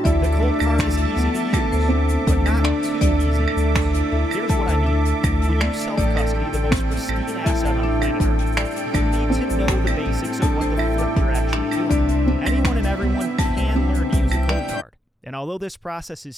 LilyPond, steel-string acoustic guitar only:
\new Staff \with { instrumentName = "Steel-string acoustic guitar" } { \time 4/4 \key a \dorian \tempo 4 = 81 <d a'>16 d'16 a8 d16 e'16 a16 d'16 <d a'>16 d'16 a8 d16 e'16 a16 d'16 | <d a'>16 d'16 a8 d16 e'16 a16 d'16 <d a'>16 d'16 a8 d16 e'16 a16 d'16 | <a, a'>16 c'16 g8 a,16 e'16 g16 c'16 <a, a'>16 c'16 g8 a,16 e'16 g16 c'16 | <a, a'>16 c'16 g8 a,16 e'16 g16 c'16 <a, a'>16 c'16 g8 a,16 e'16 g16 c'16 |
<c b'>16 c'16 g8 c16 e'16 g8 <c b'>16 c'16 g8 c16 e'16 g16 c'16 | }